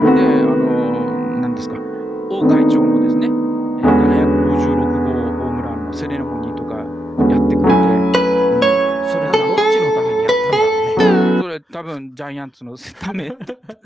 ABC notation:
X:1
M:4/4
L:1/16
Q:1/4=63
K:F#m
V:1 name="Clean electric guitar"
z16 | z16 | z2 B2 c3 A A3 B A2 F2 |]
V:2 name="Grand piano"
[^D,A,B,=CF]8- [D,A,B,CF]2 [D,A,B,C=D^D]6 | [E,,D,G,B,CF]12- [E,,D,G,B,CF]2 [E,,D,G,B,CF]2 | [F,A,CEg]12- [F,A,CEg]2 [F,B,CEA]2 |]